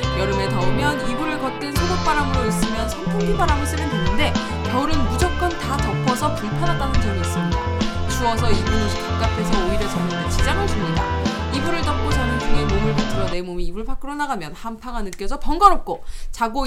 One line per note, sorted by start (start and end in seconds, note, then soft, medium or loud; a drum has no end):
0.00 0.40 C2 loud
0.00 0.32 E3 medium
0.00 0.31 G3 medium
0.00 1.43 C5 medium
0.00 0.30 D5 medium
0.00 kick medium
0.00 closed hi-hat medium
0.04 0.89 C3 medium
0.04 0.32 G3 medium
0.04 0.32 C4 medium
0.04 0.31 G4 medium
0.30 0.59 E3 medium
0.30 0.60 G3 medium
0.30 1.75 G3 medium
0.30 0.60 C4 medium
0.30 0.61 G4 medium
0.30 0.46 B4 medium
0.30 closed hi-hat medium
0.46 0.78 C3 medium
0.46 0.60 C5 medium
0.60 0.89 E3 medium
0.60 0.89 G3 medium
0.60 0.89 C4 medium
0.60 1.17 E4 medium
0.60 0.88 G4 medium
0.60 0.89 A4 medium
0.60 closed hi-hat medium
0.76 0.88 C2 loud
0.89 1.73 C3 medium
0.89 1.17 E3 medium
0.89 1.17 G3 medium
0.89 1.18 C4 medium
0.89 1.18 G4 medium
0.89 1.03 C5 medium
1.04 1.19 D5 medium
1.18 1.56 E3 medium
1.18 1.56 G3 medium
1.18 1.56 C4 medium
1.18 1.44 E4 medium
1.18 1.56 G4 medium
1.18 1.47 C5 medium
1.45 1.61 E4 medium
1.45 1.61 A4 medium
1.61 1.76 G4 soft
1.61 1.76 G4 medium
1.75 2.00 F2 loud
1.75 3.18 F3 medium
1.75 2.34 A3 soft
1.75 3.45 D4 medium
1.75 2.03 F4 medium
1.75 2.35 A4 medium
1.75 2.05 C5 medium
1.75 kick loud
1.75 crash loud
2.04 3.45 F4 medium
2.04 2.19 A4 medium
2.04 ride medium
2.19 2.43 F2 medium
2.19 2.34 D5 medium
2.34 2.62 A3 medium
2.34 2.63 A4 medium
2.34 3.48 A4 medium
2.34 kick medium
2.34 ride medium
2.48 2.60 F3 medium
2.62 2.91 A3 medium
2.62 2.77 C5 medium
2.62 snare loud
2.62 ride medium
2.77 2.89 C2 medium
2.77 2.91 E5 medium
2.91 3.20 G3 medium
2.91 3.20 D5 medium
2.91 ride medium
3.06 3.30 F3 medium
3.19 3.47 F3 medium
3.19 3.34 C5 medium
3.19 ride medium
3.34 3.46 D2 medium
3.34 3.49 D5 medium
3.48 3.85 E2 loud
3.48 4.62 E3 medium
3.48 4.05 A4 medium
3.48 3.77 C5 loud
3.48 kick loud
3.48 ride loud
3.77 4.34 E4 medium
3.77 3.92 A4 medium
3.77 ride medium
3.91 4.04 E3 medium
3.91 4.06 C5 medium
4.05 5.21 G3 medium
4.05 5.18 B4 medium
4.05 4.34 B4 medium
4.05 kick medium
4.05 ride medium
4.20 4.32 E2 loud
4.35 4.91 E4 medium
4.35 4.49 C5 medium
4.35 snare loud
4.35 ride loud
4.49 4.62 E2 medium
4.49 4.63 A4 medium
4.64 4.76 G2 medium
4.64 5.18 E3 medium
4.64 6.36 C4 medium
4.64 4.92 C5 medium
4.64 ride medium
4.91 5.22 E2 medium
4.91 5.21 E4 medium
4.91 5.06 D5 medium
4.91 ride medium
5.06 5.20 A4 medium
5.20 5.46 D2 loud
5.20 6.93 D3 medium
5.20 5.49 C5 medium
5.20 5.78 C5 medium
5.20 kick loud
5.20 ride medium
5.49 6.07 F4 medium
5.49 5.63 A4 medium
5.49 ride medium
5.63 5.88 D2 medium
5.63 5.78 D5 medium
5.78 7.51 A3 medium
5.78 6.07 A4 medium
5.78 6.94 A4 medium
5.78 kick medium
5.78 ride medium
5.93 6.05 D3 medium
6.07 6.65 F4 medium
6.07 6.21 C5 medium
6.07 snare loud
6.07 ride medium
6.21 6.34 A1 medium
6.21 6.36 E5 medium
6.36 6.94 A2 medium
6.36 8.06 C4 soft
6.36 6.64 D5 medium
6.36 ride medium
6.51 6.75 D3 medium
6.65 7.21 F4 medium
6.65 6.79 C5 medium
6.65 ride medium
6.78 6.91 C2 medium
6.78 6.95 D5 medium
6.94 7.31 F2 loud
6.94 8.63 F3 medium
6.94 7.52 A4 medium
6.94 7.22 C5 medium
6.94 kick loud
6.94 ride medium
7.21 7.79 F4 medium
7.21 7.37 A4 medium
7.21 ride medium
7.36 7.48 F3 medium
7.36 7.51 C5 medium
7.51 9.23 A3 medium
7.51 8.65 A4 soft
7.51 7.79 B4 medium
7.51 kick medium
7.51 ride medium
7.66 7.78 F2 medium
7.79 8.36 F4 medium
7.79 7.94 C5 medium
7.79 snare loud
7.79 ride medium
7.94 8.07 F2 medium
7.94 8.08 A4 medium
8.07 8.20 C2 medium
8.07 8.62 C3 medium
8.07 8.22 C4 medium
8.07 8.37 C5 medium
8.07 ride medium
8.22 8.66 D4 soft
8.37 8.61 F2 medium
8.37 8.63 F4 medium
8.37 8.52 D5 medium
8.37 high tom medium
8.51 8.66 A4 medium
8.51 snare medium
8.64 8.91 F2 loud
8.64 10.35 F3 medium
8.64 8.95 F3 medium
8.64 8.95 A3 medium
8.64 8.95 C4 medium
8.64 8.95 F4 loud
8.64 9.24 A4 medium
8.64 8.95 C5 loud
8.64 kick loud
8.64 crash medium
8.94 9.22 F3 medium
8.94 9.22 A3 medium
8.94 9.23 C4 medium
8.94 9.53 F4 medium
8.94 9.23 F4 medium
8.94 9.09 A4 medium
8.94 ride medium
9.09 9.34 F2 medium
9.09 9.24 D5 medium
9.23 9.52 F3 medium
9.23 9.52 A3 medium
9.23 10.96 A3 medium
9.23 9.52 C4 medium
9.23 9.52 F4 medium
9.23 9.52 A4 medium
9.23 10.40 A4 medium
9.23 kick medium
9.23 ride medium
9.38 9.50 F3 medium
9.52 9.81 F3 medium
9.52 9.81 A3 medium
9.52 9.82 C4 medium
9.52 9.82 F4 medium
9.52 10.10 F4 medium
9.52 9.66 C5 medium
9.52 snare loud
9.52 ride medium
9.66 9.80 C2 medium
9.66 9.80 E5 medium
9.81 10.36 C3 medium
9.81 10.10 F3 medium
9.81 10.10 A3 medium
9.81 9.98 C4 soft
9.81 10.10 C4 medium
9.81 10.09 F4 medium
9.81 10.09 D5 medium
9.81 ride medium
9.95 10.20 F3 medium
9.95 10.40 D4 soft
10.09 10.37 F3 medium
10.09 10.38 A3 medium
10.09 10.38 C4 medium
10.09 10.38 F4 medium
10.09 10.36 F4 medium
10.09 10.24 C5 medium
10.09 ride medium
10.24 10.37 F2 medium
10.24 10.39 D5 medium
10.38 10.75 E2 loud
10.38 10.67 E3 medium
10.38 11.52 E3 medium
10.38 10.67 G3 medium
10.38 10.67 C4 loud
10.38 10.67 G4 medium
10.38 10.97 A4 medium
10.38 10.68 C5 loud
10.38 kick loud
10.38 ride medium
10.68 10.96 E3 medium
10.68 10.96 G3 medium
10.68 10.97 C4 medium
10.68 11.25 E4 medium
10.68 10.97 G4 medium
10.68 10.81 A4 medium
10.68 ride medium
10.82 10.94 E3 medium
10.82 10.96 C5 medium
10.97 11.25 E3 medium
10.97 12.12 G3 medium
10.97 11.25 G3 medium
10.97 11.25 C4 medium
10.97 11.24 G4 medium
10.97 11.24 B4 medium
10.97 12.09 B4 medium
10.97 kick medium
10.97 ride medium
11.10 11.23 E2 loud
11.25 11.55 E3 medium
11.25 11.55 G3 medium
11.25 11.55 C4 medium
11.25 11.80 E4 medium
11.25 11.54 G4 medium
11.25 11.39 C5 medium
11.25 snare loud
11.25 ride medium
11.38 11.51 E2 medium
11.38 11.53 A4 medium
11.52 11.65 G2 medium
11.52 12.08 E3 medium
11.52 11.82 E3 medium
11.52 11.82 G3 medium
11.52 13.33 C4 medium
11.52 11.82 C5 medium
11.52 ride medium
11.56 11.82 C4 medium
11.56 11.81 G4 medium
11.81 12.12 E2 medium
11.81 12.10 E3 medium
11.81 12.11 G3 medium
11.81 12.11 C4 medium
11.81 12.11 E4 medium
11.81 12.11 G4 medium
11.81 11.98 D5 medium
11.81 ride medium
11.98 12.12 A4 medium
12.09 12.36 D2 loud
12.09 13.24 D3 medium
12.09 12.40 D3 medium
12.09 12.39 A3 medium
12.09 12.39 D4 medium
12.09 12.38 F4 loud
12.09 12.68 C5 medium
12.09 12.40 C5 medium
12.09 kick loud
12.09 ride medium
12.39 12.68 D3 medium
12.39 12.69 A3 medium
12.39 12.69 D4 medium
12.39 12.69 F4 medium
12.39 13.33 F4 medium
12.39 12.55 A4 medium
12.39 ride medium
12.54 12.79 D2 medium
12.54 12.69 D5 medium
12.68 12.97 D3 medium
12.68 13.33 A3 medium
12.68 12.97 A3 medium
12.68 12.97 D4 medium
12.68 12.96 F4 medium
12.68 13.33 A4 medium
12.68 12.99 A4 medium
12.68 kick medium
12.68 ride medium
12.84 12.96 D3 medium
12.96 13.26 C3 medium
12.96 13.26 D3 medium
12.96 13.25 A3 medium
12.96 13.26 D4 medium
12.96 13.27 F4 medium
12.96 13.12 C5 medium
12.96 snare loud
12.96 ride medium
13.12 13.25 A1 medium
13.12 13.26 E5 medium
13.26 13.33 D3 medium
13.26 13.33 A3 medium
13.26 13.33 D4 medium
13.26 13.33 F4 medium
13.26 13.33 D5 medium
13.26 ride medium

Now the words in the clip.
여름에 더우면 이불을 걷든 속옷바람으로 있으면 선풍기 바람을 쓰면 되는데 겨울은 무조건 다 덮어서 불편하다는 점이 있습니다. 추워서 입은 옷이 갑갑해서 오히려 자는데 지장을 줍니다. 이불을 덮고 자는 중에 몸을 비틀어 내 몸이 이불 밖으로 나가면 한파가 느껴져 번거롭고 자고